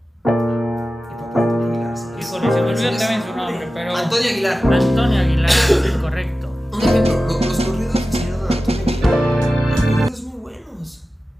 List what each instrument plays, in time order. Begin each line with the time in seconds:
0.25 grand piano A#2 A#3 F4 A4 D5
1.35 grand piano A#2 A#3 F4 G#4 D5
2.42 grand piano A#2 A#3 D#4 G4
2.48 grand piano C5
4.63 upright bass C2, grand piano C3 A#3 D#4 G4
4.68 grand piano E4 C5
6.82 upright bass F1, grand piano A3 D#4 F4, snare
6.88 grand piano C5
7.04 snare
7.40 snare
7.58 snare
7.94 snare
8.13 snare
8.50 snare
8.68 snare
8.87 snare
9.02 upright bass A#1, tonewheel organ D3 C4 A4, grand piano D3 A#3 F4 A4 C5, kick, crash
9.12 grand piano D5
9.41 closed hi-hat
9.77 upright bass A1, closed hi-hat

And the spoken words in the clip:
el papá de Pepe Aguilar. Híjole, se me olvidó también su nombre, pero. Antonio Aguilar. Antonio Aguilar, correcto. Un ejemplo, los corridos del señor don Antonio Aguilar eran corridos muy buenos.